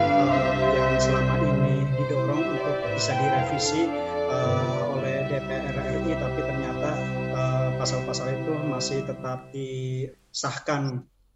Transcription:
Already playing: double bass section G1, viola section G3 B4, violin section F5
0.06 cello section D4
0.30 double bass section C2, viola section G3 C5, cello section C4, violin section E5
1.82 double bass section C2, cello section C3, violin section C5
2.08 viola section E4 C5
2.33 cello section C3, violin section G4 E5
2.59 viola section E4 C5, violin section D5
2.84 double bass section A1, cello section A2, viola section E4 C5, violin section B4 E5
3.09 viola section E4 C5, violin section G5
3.35 double bass section F1, cello section F2, violin section A4 F5
3.61 viola section D4 A4
3.88 cello section F2, violin section D5
4.16 viola section D4 A4
4.43 double bass section G1, cello section G2, viola section B3 F4, violin section B4
4.74 viola section B3 F4
5.04 cello section C2, double bass section C2, viola section G3 E4, violin section G4 C5 E5

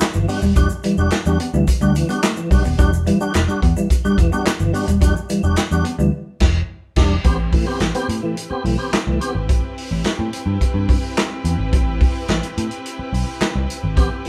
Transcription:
0.00 tonewheel organ D4 F#4, muted clean electric guitar stroke, muted picked electric bass stroke, snare, clap, closed hi-hat, shaker
0.13 picked electric bass G1, tonewheel organ E3, shaker
0.28 tonewheel organ G3 D4 F#4, clean electric guitar B3, open hi-hat, shaker
0.42 picked electric bass D#1, clean electric guitar G3, shaker
0.56 picked electric bass E1, clean electric guitar E3, tonewheel organ G3 D4 F#4, kick, closed hi-hat, shaker
0.69 muted clean electric guitar stroke, shaker
0.83 tonewheel organ E3, clean electric guitar G3, closed hi-hat, shaker
0.97 picked electric bass E1, tonewheel organ G3 D4 F#4, shaker
1.10 muted picked electric bass stroke, muted clean electric guitar stroke, snare, clap, closed hi-hat, shaker
1.26 picked electric bass E2, tonewheel organ G3 D4 F#4, shaker
1.40 clean electric guitar B3, closed hi-hat
1.53 picked electric bass D2, tonewheel organ E3, clean electric guitar G3, shaker
1.67 kick, closed hi-hat, shaker
1.81 picked electric bass D2, clean electric guitar G3, tonewheel organ G3 D4 F#4, shaker
1.95 tonewheel organ E3, muted clean electric guitar stroke, closed hi-hat, shaker
2.09 tonewheel organ G3 D4 F#4, clean electric guitar B3, closed hi-hat, shaker
2.23 clean electric guitar A3, tonewheel organ D4 F#4, snare, clap, closed hi-hat, shaker
2.36 tonewheel organ E3, muted clean electric guitar stroke, shaker
2.51 picked electric bass B1, tonewheel organ G3 D4 F#4, kick, open hi-hat, shaker
2.65 picked electric bass D#1, clean electric guitar B3, shaker
2.78 picked electric bass E1, clean electric guitar E3, tonewheel organ G3 D4 F#4, kick, closed hi-hat, shaker
2.93 muted clean electric guitar stroke, shaker
3.07 tonewheel organ E3, clean electric guitar G3, closed hi-hat, shaker
3.20 tonewheel organ G3 D4 F#4, shaker
3.34 picked electric bass E1, muted clean electric guitar stroke, snare, clap, closed hi-hat, shaker
3.48 tonewheel organ G3 D4 F#4, shaker
3.62 picked electric bass E2, clean electric guitar B3, kick, closed hi-hat
3.76 tonewheel organ E3, clean electric guitar G3, shaker
3.90 kick, closed hi-hat, shaker
4.04 tonewheel organ G3 D4 F#4, clean electric guitar G3, muted picked electric bass stroke, shaker
4.18 picked electric bass E1, tonewheel organ E3, muted clean electric guitar stroke, kick, closed hi-hat, shaker
4.32 tonewheel organ G3 D4 F#4, clean electric guitar B3, shaker
4.46 tonewheel organ D4 F#4, muted clean electric guitar stroke, muted picked electric bass stroke, snare, clap, closed hi-hat, shaker
4.60 picked electric bass G1, tonewheel organ E3, shaker
4.73 tonewheel organ G3 D4 F#4, clean electric guitar B3, open hi-hat, shaker
4.88 picked electric bass D#1, clean electric guitar G3, closed hi-hat, shaker
5.01 picked electric bass E1, clean electric guitar E3, tonewheel organ G3 D4 F#4, kick, closed hi-hat, shaker
5.16 muted clean electric guitar stroke, shaker
5.29 tonewheel organ E3, clean electric guitar G3, closed hi-hat, shaker
5.43 picked electric bass E1, tonewheel organ G3 D4 F#4, shaker
5.56 muted clean electric guitar stroke, muted picked electric bass stroke, snare, clap, closed hi-hat, shaker
5.71 picked electric bass E2, tonewheel organ G3 D4 F#4, shaker
5.85 clean electric guitar B3, closed hi-hat
5.99 picked electric bass D2, tonewheel organ E3, clean electric guitar G3, shaker
6.40 picked electric bass E1, kick, snare, crash
6.96 picked electric bass E1, tonewheel organ G3 D4, kick, snare, crash
7.24 picked electric bass A1, tonewheel organ B3 C4 G4, string section C4 E4 G4 B4, kick, closed hi-hat
7.52 tonewheel organ A2 E3, kick, open hi-hat
7.66 tonewheel organ B3 C4 G4
7.80 picked electric bass A1, snare, clap, closed hi-hat
7.94 tonewheel organ B3 C4 G4, closed hi-hat
8.09 picked electric bass A2, closed hi-hat
8.23 tonewheel organ A2 E3
8.37 closed hi-hat
8.50 tonewheel organ B3 C4 G4, muted picked electric bass stroke
8.64 picked electric bass B1, tonewheel organ A2 E3, open hi-hat
8.78 tonewheel organ B3 C4 G4
8.92 tonewheel organ C4 G4, muted picked electric bass stroke, snare, clap, closed hi-hat
9.07 picked electric bass C2, tonewheel organ A2 E3
9.20 tonewheel organ B3 C4 G4, closed hi-hat
9.35 picked electric bass G#1
9.49 picked electric bass A1, kick, closed hi-hat
9.78 open hi-hat
9.91 picked electric bass A1
10.04 muted picked electric bass stroke, snare, clap, closed hi-hat
10.19 picked electric bass A2
10.33 closed hi-hat
10.46 picked electric bass G2
10.61 muted picked electric bass stroke, kick, closed hi-hat
10.74 picked electric bass G2
10.89 kick, open hi-hat
11.17 snare, clap, closed hi-hat
11.44 picked electric bass E2, closed hi-hat
11.58 picked electric bass G#1
11.73 picked electric bass A1, kick, closed hi-hat
12.01 kick, open hi-hat
12.28 picked electric bass A1, snare, clap, closed hi-hat
12.43 closed hi-hat
12.58 picked electric bass A2, closed hi-hat
12.71 closed hi-hat
12.86 closed hi-hat
12.99 muted picked electric bass stroke
13.13 picked electric bass B1, open hi-hat
13.41 muted picked electric bass stroke, snare, clap, closed hi-hat
13.55 picked electric bass C2
13.70 closed hi-hat
13.84 picked electric bass G#1
13.96 picked electric bass A1, tonewheel organ B3 C4 G4, kick, closed hi-hat
14.25 open hi-hat

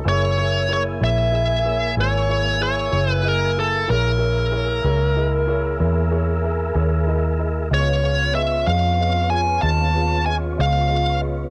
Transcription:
0.04 fingered electric bass F#1, horn section A#3 E4 G#5, tonewheel organ A#3 G#4 E5, grand piano E4 G#4 A#4 C#5
0.08 lead electric guitar C#5
0.36 tonewheel organ A#3 E5 G#5, grand piano E4 G#4 A#4 E5
0.68 grand piano E4 G#4 A#4 C#5
0.73 lead electric guitar C#5
1.00 fingered electric bass A#1, grand piano E4 G#4 A#4 C#5, lead electric guitar E5
1.31 grand piano E4 G#4 A#4 D#5
1.64 grand piano E4 G#4 A#4 C#5
1.97 fingered electric bass G#1, grand piano E4 G#4 A#4 C#5, lead electric guitar C#5
2.29 grand piano E4 G#4 A#4 C#5
2.60 grand piano E4 G#4 A#4 C#5, lead electric guitar C#5
2.91 fingered electric bass F#1, grand piano E4 G#4 A#4 C#5
3.12 lead electric guitar B4
3.23 grand piano E4 G#4 A#4 D#5
3.28 lead electric guitar A#4
3.56 grand piano E4 G#4 A#4 E5, lead electric guitar A4
3.88 fingered electric bass A#1, grand piano E4 G#4 A#4 C#5, tonewheel organ G#4 A#4 E5, horn section A#4, lead electric guitar A#4
4.18 grand piano E4 G#4 A#4 C#5
4.52 grand piano E4 G#4 A#4 C#5
4.84 fingered electric bass C#2, grand piano E4 G#4 A#4 C#5
5.16 grand piano E4 G#4 A#4 D#5
5.47 grand piano E4 G#4 A#4 C#5
5.79 fingered electric bass E2, grand piano E4 G#4 A#4 C#5
6.11 grand piano E4 G#4 A#4 C#5
6.44 grand piano E4 G#4 A#4 E5
6.74 fingered electric bass D#2, grand piano E4 G#4 A#4 C#5
7.07 grand piano E4 G#4 A#4 D#5
7.39 grand piano E4 G#4 A#4 D#5
7.70 fingered electric bass C#2, horn section B3 C#4 F4, tonewheel organ B3 F4 C#5, grand piano F4 G#4 B4 D#5, lead electric guitar C#5
8.03 grand piano F4 G#4 B4 C#5
8.34 grand piano F4 G#4 B4 D#5, lead electric guitar E5
8.67 fingered electric bass F2, grand piano F4 G#4 B4 D#5, lead electric guitar F5
8.99 grand piano F4 G#4 B4 D#5
9.30 grand piano F4 G#4 B4 C#5, lead electric guitar G#5
9.62 fingered electric bass D#2, horn section C#4, grand piano F4 G#4 B4 D#5, lead electric guitar A5
9.94 grand piano F4 G#4 B4 F5
10.25 grand piano F4 G#4 B4 D#5, lead electric guitar G#5
10.56 fingered electric bass C#2, grand piano F4 G#4 B4 D#5
10.61 lead electric guitar F5
10.88 grand piano F4 G#4 B4 D#5
11.19 grand piano F4 G#4 B4 D#5

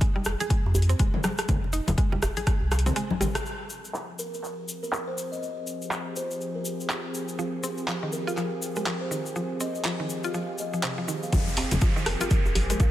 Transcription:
0.01 synth arpeggio sound G#3, kick, closed hi-hat, muted conga, cabasa
0.16 synth arpeggio sound G3, djembe tone
0.25 sub bass F1, cross-stick, cabasa
0.40 synth arpeggio sound G#4, closed hi-hat, muted conga, cabasa
0.49 synth arpeggio sound G#3, kick, closed hi-hat, high conga, cabasa
0.65 sub bass F2, djembe tone
0.75 closed hi-hat, muted conga, djembe tone, djembe bass, cabasa
0.82 closed hi-hat
0.89 synth arpeggio sound C4, closed hi-hat, djembe tone, cabasa
0.99 sub bass D#1, synth arpeggio sound G#3, kick, closed hi-hat, djembe tone, cabasa
1.14 mid tom, high conga
1.24 synth arpeggio sound G3, cross-stick, muted conga, djembe slap, high conga, cabasa
1.38 cross-stick, closed hi-hat, cabasa
1.48 sub bass F1, synth arpeggio sound G#3, kick, closed hi-hat, mid tom, high conga, low conga, cabasa
1.64 muted conga
1.73 synth arpeggio sound D#4, closed hi-hat, cabasa
1.87 sub bass F1, closed hi-hat, djembe slap, high conga, low conga, cabasa
1.98 synth arpeggio sound G#3, kick, closed hi-hat, muted conga, cabasa
2.12 synth arpeggio sound G3, djembe tone, low conga
2.22 sub bass F1, cross-stick, closed hi-hat, djembe slap, djembe bass, cabasa
2.37 synth arpeggio sound G#4, closed hi-hat, muted conga, cabasa
2.47 synth arpeggio sound G#3, kick, cross-stick, closed hi-hat, cabasa
2.60 sub bass C2, djembe tone
2.71 cross-stick, closed hi-hat, djembe slap, muted conga, high conga, cabasa
2.79 closed hi-hat
2.86 synth arpeggio sound C4, closed hi-hat, mid tom, djembe tone, cabasa
2.96 synth arpeggio sound G#3, closed hi-hat, cabasa
3.11 high conga, djembe tone
3.21 synth arpeggio sound G3, closed hi-hat, mid tom, muted conga, djembe bass, cabasa
3.35 cross-stick, closed hi-hat, djembe tone, cabasa
3.45 analog synth pad F3 C4 G4 G#4, cabasa
3.70 cabasa
3.85 cabasa
3.94 clap, cabasa
4.19 kalimba A#4, cabasa
4.34 kalimba A#4, cabasa
4.44 clap, cabasa
4.68 cabasa
4.83 kalimba A#4, cabasa
4.93 kalimba A#4, clap, cabasa
5.07 kalimba C5
5.18 cabasa
5.32 kalimba D#5, cabasa
5.42 kalimba D#5, cabasa
5.67 cabasa
5.82 cabasa
5.91 clap, cabasa
6.16 kalimba C5, cabasa
6.31 cabasa
6.41 cabasa
6.55 kalimba A#4
6.65 cabasa
6.80 cabasa
6.90 clap, cabasa
7.14 cabasa
7.28 cabasa
7.39 synth arpeggio sound F3, cabasa
7.63 synth arpeggio sound C4, cabasa
7.77 cabasa
7.88 synth arpeggio sound F3, clap, cabasa
8.03 synth arpeggio sound D#3
8.12 kalimba A#4, cabasa
8.27 synth arpeggio sound F4, kalimba A#4, cabasa
8.37 synth arpeggio sound F3, clap, cabasa
8.62 cabasa
8.76 synth arpeggio sound G#3, kalimba A#4, cabasa
8.86 synth arpeggio sound F3, clap, cabasa
9.01 kalimba C5
9.11 synth arpeggio sound D#3, cabasa
9.26 cabasa
9.36 synth arpeggio sound F3, cabasa
9.60 synth arpeggio sound C4, kalimba D#5, cabasa
9.75 kalimba D#5, cabasa
9.85 synth arpeggio sound F3, clap, cabasa
10.00 synth arpeggio sound D#3
10.10 cabasa
10.24 synth arpeggio sound F4, cabasa
10.34 synth arpeggio sound F3, kalimba F5, cabasa
10.58 kalimba D#5, cabasa
10.73 synth arpeggio sound F3, cabasa
10.83 synth arpeggio sound C3, clap, cabasa
10.98 synth arpeggio sound F3
11.08 synth arpeggio sound D#3, cabasa
11.23 kalimba F5, cabasa
11.32 sub bass F1, analog synth pad F3 C4 G4 G#4, synth arpeggio sound F3, kick, closed hi-hat, mid tom, downlifter, djembe tone, low conga, cabasa
11.47 muted conga, cabasa
11.57 synth arpeggio sound C4, open hi-hat, djembe slap, djembe tone
11.71 sub bass F1, closed hi-hat, high conga, low conga, cabasa
11.81 synth arpeggio sound F3, kick, closed hi-hat, djembe tone, cabasa
11.96 synth arpeggio sound D#3, cabasa
12.06 sub bass F1, kalimba A#4, cross-stick, open hi-hat
12.20 synth arpeggio sound F4, kalimba A#4, closed hi-hat, muted conga, djembe tone, cabasa
12.30 synth arpeggio sound F3, kick, closed hi-hat, cabasa
12.45 sub bass F1, djembe tone, cabasa
12.55 open hi-hat, muted conga, high conga, djembe bass
12.70 synth arpeggio sound G#3, kalimba A#4, closed hi-hat, djembe tone, cabasa
12.80 sub bass C2, synth arpeggio sound F3, kick, closed hi-hat, high conga, cabasa

